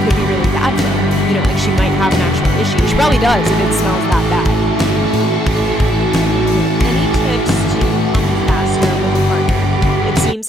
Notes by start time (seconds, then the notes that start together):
Already playing: G3 G4 F#5 B5
0.10 G1 G2 D3 G3 B3 D4 G4 C#6, kick, open hi-hat
0.44 G1, kick, open hi-hat
0.78 G1, snare, open hi-hat
1.11 open hi-hat
1.44 G1 G2 D3 G3 B3 D4 G4, kick, open hi-hat
1.78 G1 G2 D3 G3, kick, open hi-hat
2.11 E1 G2 D3 G3, snare, open hi-hat
2.45 G2, kick, open hi-hat
2.78 A1 A2 E3 A3 C#4 F#4 A4 E5 A5, kick, open hi-hat
3.12 A1, kick, open hi-hat
3.45 A1, snare, open hi-hat
3.78 open hi-hat
4.12 A1 A2 E3 A3 C#4 A4, kick, open hi-hat
4.45 A1 A2 E3 A3, kick, open hi-hat
4.79 G1 A2 E3 A3, snare, open hi-hat
5.13 A2, open hi-hat
5.46 A1 A2 E3 A3 C#4 A4, kick, open hi-hat
5.80 A1, kick, open hi-hat
6.13 A1, snare, open hi-hat
6.47 open hi-hat
6.79 A1 A2 E3 A3 C#4 A4, kick, open hi-hat
7.13 A1 A2 E3 A3, kick, open hi-hat
7.47 G1 A2 E3 A3, snare, open hi-hat
7.81 A2, kick, open hi-hat
8.14 G1 G2 D3 G3 B3 D4 G4 F#5 B5 D6, kick, open hi-hat
8.48 G1, kick, open hi-hat
8.82 G1, snare, open hi-hat
9.15 open hi-hat
9.48 G1 G2 D3 G3 B3 D4 G4, kick, open hi-hat
9.82 G1 G2 D3 G3, kick, open hi-hat
10.15 E1 G2 D3 G3, snare, open hi-hat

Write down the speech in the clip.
could be really bad for her. You know, like she might have an actual issue. She probably does if it smells that bad. All right. Any tips to come faster with a partner? It seems